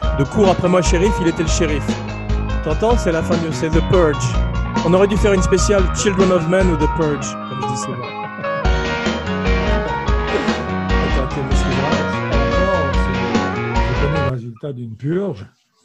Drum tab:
CC |-------|-------|-------|-------|
RD |-------|-------|-------|-------|
HH |xxxxxxx|xxxxxxx|xxxxxxx|xxxxxxx|
SD |--o----|--o----|-ooooo-|--o----|
BD |o---oo-|oo--ooo|o---oo-|oo--ooo|

CC |-------|-------|x------|-------|
RD |-------|-------|-xxxxxx|xxxxxxx|
HH |xxxxxxx|-------|-------|-------|
SD |--o-o--|-------|-oo-o--|--o--o-|
BD |o---oo-|-------|o---oo-|o---oo-|

CC |x------|-------|
RD |-xxxxxx|xxxxxxx|
HH |-------|-------|
SD |-oooo-o|--o-oo-|
BD |o---oo-|o---oo-|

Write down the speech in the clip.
de cours après moi, shérif, il était le shérif. T'entends? C'est la fin du. C'est The Purge. On aurait dû faire une spéciale Children of Men ou The Purge, comme je dis souvent. Attends, tu m'excuseras. Par rapport, je connais le résultat d'une purge,